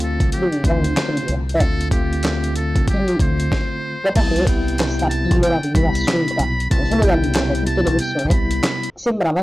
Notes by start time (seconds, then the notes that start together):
Already playing: D2 D3 A3 C4 F4
0.00 A4, closed hi-hat
0.20 C2, kick, closed hi-hat
0.32 G4, closed hi-hat
0.52 closed hi-hat
0.64 D2 D3 A3 C4 F4 C5, kick, closed hi-hat
0.84 closed hi-hat
0.97 snare, clap, closed hi-hat
1.17 closed hi-hat
1.28 C2, closed hi-hat
1.49 closed hi-hat
1.59 D2 D3 A3 C4 F4 A4, kick, closed hi-hat
1.81 closed hi-hat
1.91 D3 A3 C4 F4 G4, kick, closed hi-hat
2.13 closed hi-hat
2.23 D3 A3 C4 F4, snare, clap, closed hi-hat
2.44 closed hi-hat
2.56 A4, closed hi-hat
2.76 C2, kick, closed hi-hat
2.88 G4, kick, closed hi-hat
3.08 closed hi-hat
3.19 D2 D3 A3 C4 F4 C5, kick, closed hi-hat
3.40 closed hi-hat
3.52 kick, snare
4.15 C2 C3 G3 B3 E4 A5, kick, closed hi-hat, crash
4.36 closed hi-hat
4.47 C3 G3 B3 E4 G5, kick, closed hi-hat
4.68 closed hi-hat
4.78 C3 G3 B3 E4, snare, clap, closed hi-hat
4.99 closed hi-hat
5.09 A5, closed hi-hat
5.31 B1, kick, closed hi-hat
5.43 G5, closed hi-hat
5.63 closed hi-hat
5.74 C2 C3 G3 B3 E4 B5, kick, closed hi-hat
5.95 closed hi-hat
6.08 snare, clap, closed hi-hat
6.28 closed hi-hat
6.39 B1, closed hi-hat
6.60 closed hi-hat
6.70 C2 C3 G3 B3 E4 A5, kick, closed hi-hat
6.91 closed hi-hat
7.02 C3 G3 B3 E4 G5, kick, closed hi-hat
7.24 closed hi-hat
7.34 C3 G3 B3 E4, snare, clap, closed hi-hat
7.55 closed hi-hat
7.66 A5, closed hi-hat
7.87 B1, closed hi-hat
7.99 G5, closed hi-hat
8.19 closed hi-hat
8.29 C2 C3 G3 B3 E4 B5, kick, closed hi-hat
8.51 closed hi-hat
8.63 snare, clap, closed hi-hat
8.83 closed hi-hat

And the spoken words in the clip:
beveva un litro di caffè. E quindi dopo che questa pillola veniva assunta non solo da lui ma da tutte le persone, sembrava